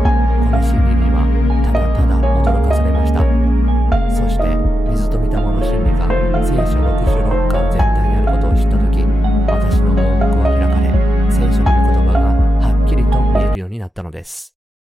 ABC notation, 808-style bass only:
X:1
M:4/4
L:1/16
Q:1/4=124
K:Bbm
V:1 name="808-style bass" clef=bass
B,,,6 B,,,8- B,,,2 | B,,,4- B,,, D,,4- D,, B,,,6 | F,,,6 E,,,8- E,,,2 | F,,,6- F,,, C,,3/2 F,,,3/2 F,,,6 |
A,,,6 A,,,8- A,,,2 | A,,,4- A,,, C,,4- C,, A,,,6 | B,,,6 A,,,8- A,,,2 |]